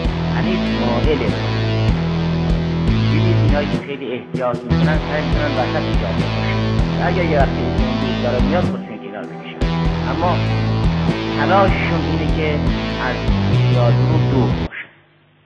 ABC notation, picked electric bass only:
X:1
M:4/4
L:1/8
Q:"Swing" 1/4=98
K:Em
V:1 name="Picked electric bass" clef=bass
E,,, A,,,2 E,,, A,,,2 E,,,2- | E,,, A,,,2 G,,, z3 E,, | E,,, A,,,2 E,,, A,,,2 E,,,2- | E,,, A,,,2 G,,, z3 E,, |
E,,, A,,,2 E,,, A,,,2 E,,,2- | E,,, A,,,2 G,,, B,,,3 E,,, |]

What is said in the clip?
حنیف مائل به وسط است. دیدید اینهایی که خیلی احتیاط می‌کنن سعی می‌کنن وسط جاده باشن که اگر یه وقتی اتومبیل داره میاد خودشون کنار بکشن. اما تلاششون اینه که از پیاده رو دور باشن.